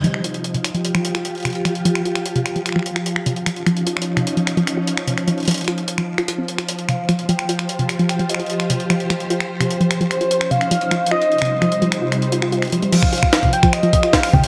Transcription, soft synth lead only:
X:1
M:4/4
L:1/8
Q:1/4=149
K:Dblyd
V:1 name="Soft synth lead"
z8 | z8 | z8 | z8 |
z2 f2 g3 z | g e2 z4 z | z2 c2 f3 e- | e6- e z |
f3 g e2 f g |]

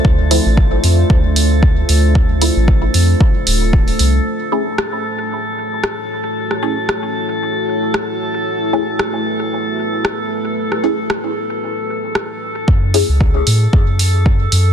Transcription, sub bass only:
X:1
M:4/4
L:1/16
Q:"Swing 16ths" 1/4=114
K:F#m
V:1 name="Sub bass" clef=bass
D,,3 A,,,3 =F,, z D,,6 D,,2- | D,,3 A,,,3 =F,, z3 D,,,4 =C,, z | z16 | z16 |
z16 | z16 | F,,3 C,,3 A,, z F,,6 F,,2 |]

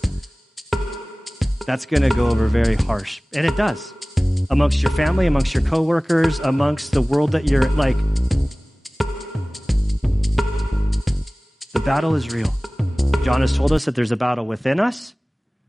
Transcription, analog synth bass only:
X:1
M:4/4
L:1/16
Q:"Swing 16ths" 1/4=87
K:F#dor
V:1 name="Analog synth bass" clef=bass
F,,, z8 z2 C,,4 E,,, | F,,, z6 z F,,2 C,,2 C,, C,, E,,,2 | C,, z8 z2 G,,,4 B,,, | C,, z6 z G,,,2 G,,,4 G,,,2 |
F,,, z8 z2 C,,4 E,,, |]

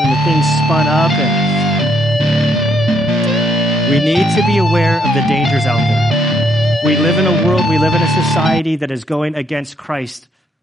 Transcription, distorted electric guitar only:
X:1
M:4/4
L:1/16
Q:"Swing" 1/4=56
K:Dm
V:1 name="Distorted electric guitar" clef=bass
[D,,A,,D,]4 [G,,D,G,]2 [D,,A,,]2 [D,,A,,] [D,,A,,] [D,,A,,] [B,,F,B,]3 z [A,,E,] | [D,,A,,]2 [C,G,] [D,,A,,] [D,,A,,] [D,,A,,] [D,,A,,] [D,,A,,]2 [G,,D,G,]2 [D,,A,,] [D,,A,,] [D,,A,,D,]2 [D,,A,,] |]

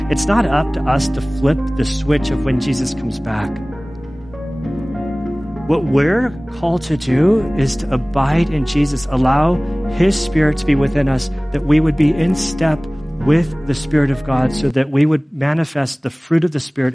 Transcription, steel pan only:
X:1
M:4/4
L:1/8
Q:"Swing 16ths" 1/4=98
K:Bbdor
V:1 name="Steel pan"
g G A z2 c z2 | F z2 A B z d z | f F A z2 B z F | F z2 _G G z d z |
f F _G z2 B z2 | A z2 B B z e z |]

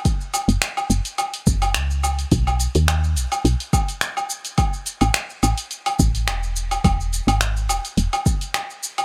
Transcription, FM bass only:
X:1
M:4/4
L:1/16
Q:"Swing 16ths" 1/4=106
K:F#dor
V:1 name="FM bass" clef=bass
z3 F,,, z2 F,,, z3 F,,,2 C,,4 | B,,,3 D,,3 B,,, z B,,, z6 z | z3 A,,, z2 A,,, z3 A,,,2 E,,,4 | E,,,3 G,,,3 E,,, z E,,, z6 z |]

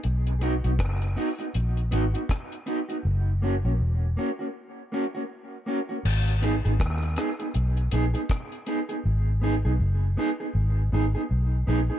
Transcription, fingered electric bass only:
X:1
M:4/4
L:1/16
Q:"Swing 16ths" 1/4=80
K:G#m
V:1 name="Fingered electric bass" clef=bass
B,,,3 B,,, F,,,2 z2 A,,,2 G,,, z4 z | F,,,3 A,,, E,,,2 z8 z2 | G,,,3 G,,, D,,2 z2 B,,,2 A,,, z4 z | G,,,3 B,,, F,,,2 z2 G,,,2 G,,, z B,,,2 A,,, z |]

